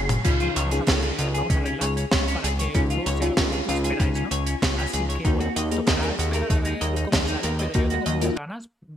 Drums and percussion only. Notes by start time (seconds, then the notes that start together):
0.09 closed hi-hat, mid tom
0.24 kick, closed hi-hat, crash
0.40 closed hi-hat
0.56 closed hi-hat
0.71 closed hi-hat
0.87 kick, snare, closed hi-hat
1.02 closed hi-hat
1.19 closed hi-hat
1.35 closed hi-hat
1.50 kick, closed hi-hat
1.66 closed hi-hat
1.81 closed hi-hat
1.97 closed hi-hat
2.11 kick, snare, closed hi-hat
2.28 closed hi-hat
2.44 closed hi-hat
2.59 closed hi-hat
2.74 kick, closed hi-hat
2.90 closed hi-hat
3.06 closed hi-hat
3.22 closed hi-hat
3.37 kick, snare, closed hi-hat
3.52 closed hi-hat
3.69 closed hi-hat
3.84 closed hi-hat
4.00 kick, closed hi-hat
4.15 closed hi-hat
4.31 closed hi-hat
4.47 closed hi-hat
4.62 kick, snare, closed hi-hat
4.79 closed hi-hat
4.93 closed hi-hat
5.10 closed hi-hat
5.25 kick, closed hi-hat
5.41 closed hi-hat
5.56 closed hi-hat
5.71 closed hi-hat
5.87 kick, snare, closed hi-hat
6.03 closed hi-hat
6.19 closed hi-hat
6.33 closed hi-hat
6.50 kick, closed hi-hat
6.65 closed hi-hat
6.81 closed hi-hat
6.96 closed hi-hat
7.12 kick, snare, closed hi-hat
7.28 closed hi-hat
7.43 closed hi-hat
7.59 closed hi-hat
7.74 kick, closed hi-hat
7.90 closed hi-hat
8.06 closed hi-hat
8.21 closed hi-hat